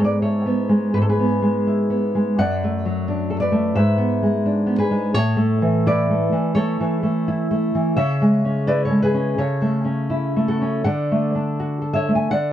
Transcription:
Already playing: G#2 B3
0.00 G#3
0.04 B4 D5
0.22 E4 A4 C#5
0.46 B3
0.69 G#3
0.94 G#2 B4
1.02 A4
1.09 G#4 B4
1.19 B3
1.42 G#3
1.67 E4
1.90 B3
2.15 G#3
2.38 F#2 D5 F#5
2.64 A3
2.85 F#3
3.08 D4
3.30 A4
3.40 B4 D5
3.52 A3
3.76 G#2 B4 E5
3.98 B3
4.23 G#3
4.46 D4
4.66 B3
4.78 G#4 B4
4.91 G#3
5.14 A2 A4 C#5
5.37 A3
5.62 E3
5.86 E4 B4 D5
6.11 A3
6.32 E3
6.55 A3 A4 C#5
6.80 E3
7.03 A3
7.28 E4
7.51 A3
7.75 E3
7.96 C#3 C#5 E5
8.21 G#3
8.45 C#4
8.67 E4 B4 D5
8.85 A4 C#5
8.90 G#3
9.03 G#4 B4
9.14 C#4
9.38 C#3 A4 C#5
9.62 A3
9.84 C#4
10.10 E4
10.36 A3
10.48 F#4 A4
10.61 C#4
10.84 D3 D5 F#5
11.12 A3
11.35 D4
11.60 F#4
11.81 A4
11.93 C#5 E5
12.08 A3
12.15 E5 G#5
12.30 D3 D5 F#5

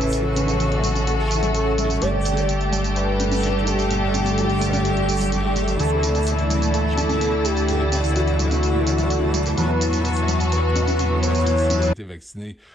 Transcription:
Already playing: A1 C#3 E3 A3 C#4 E4 A4 B4 E5 A5, sub drop
0.01 closed hi-hat, tambourine
0.13 F#4, closed hi-hat, tambourine
0.36 closed hi-hat, tambourine, high conga
0.48 closed hi-hat, tambourine
0.60 A4, closed hi-hat, tambourine
0.72 closed hi-hat
0.84 closed hi-hat, tambourine, low conga
0.95 closed hi-hat, tambourine, high conga
1.07 closed hi-hat, tambourine
1.31 closed hi-hat, tambourine
1.43 closed hi-hat, tambourine, low conga
1.55 closed hi-hat, tambourine
1.78 closed hi-hat, tambourine, low conga
1.90 closed hi-hat, tambourine
2.02 G1 D3 G3 A3 G4 D5, closed hi-hat, tambourine
2.25 closed hi-hat, tambourine
2.37 closed hi-hat, tambourine
2.49 closed hi-hat, tambourine
2.61 closed hi-hat
2.72 closed hi-hat, tambourine, low conga
2.84 closed hi-hat, tambourine
2.96 B4, closed hi-hat, tambourine
3.20 closed hi-hat, tambourine, high conga
3.32 closed hi-hat, tambourine, high conga
3.43 closed hi-hat, tambourine
3.67 A4, closed hi-hat, tambourine
3.79 closed hi-hat, tambourine
3.91 closed hi-hat, tambourine
4.14 closed hi-hat, tambourine, high conga
4.26 closed hi-hat, tambourine
4.38 G4, closed hi-hat, tambourine
4.50 closed hi-hat
4.61 closed hi-hat, tambourine, low conga
4.73 closed hi-hat, tambourine, high conga
4.85 closed hi-hat, tambourine
4.97 closed hi-hat
5.09 closed hi-hat, tambourine
5.20 closed hi-hat, tambourine, low conga
5.32 closed hi-hat, tambourine
5.56 closed hi-hat, tambourine, low conga
5.68 closed hi-hat, tambourine
5.79 D2 D3 E3 A3 E4 A4 D5, closed hi-hat, tambourine
6.03 closed hi-hat, tambourine
6.15 closed hi-hat, tambourine
6.27 closed hi-hat, tambourine
6.39 closed hi-hat
6.50 closed hi-hat, tambourine, low conga
6.62 closed hi-hat, tambourine
6.74 A4, closed hi-hat, tambourine
6.98 closed hi-hat, tambourine, high conga
7.09 closed hi-hat, tambourine, high conga
7.21 closed hi-hat, tambourine
7.45 G4, closed hi-hat, tambourine
7.57 closed hi-hat, tambourine
7.68 closed hi-hat, tambourine
7.92 closed hi-hat, tambourine, high conga
8.04 closed hi-hat, tambourine
8.16 F#4, closed hi-hat, tambourine
8.28 closed hi-hat
8.39 closed hi-hat, tambourine, low conga
8.51 closed hi-hat, tambourine, high conga
8.63 closed hi-hat, tambourine
8.87 closed hi-hat, tambourine
8.98 closed hi-hat, tambourine, low conga
9.10 closed hi-hat, tambourine
9.34 closed hi-hat, tambourine, low conga
9.46 closed hi-hat, tambourine
9.57 E2 F#3 B3 E4 F#4 B4, closed hi-hat, tambourine
9.81 closed hi-hat, tambourine
9.93 closed hi-hat, tambourine
10.05 closed hi-hat, tambourine
10.17 closed hi-hat
10.28 closed hi-hat, tambourine, low conga
10.40 closed hi-hat, tambourine
10.52 B4, closed hi-hat, tambourine
10.76 closed hi-hat, tambourine, high conga
10.87 closed hi-hat, tambourine, high conga
10.99 closed hi-hat, tambourine
11.23 C#5, closed hi-hat, tambourine
11.35 closed hi-hat, tambourine
11.46 E4, closed hi-hat, tambourine
11.58 closed hi-hat
11.70 closed hi-hat, tambourine, high conga
11.82 closed hi-hat, tambourine

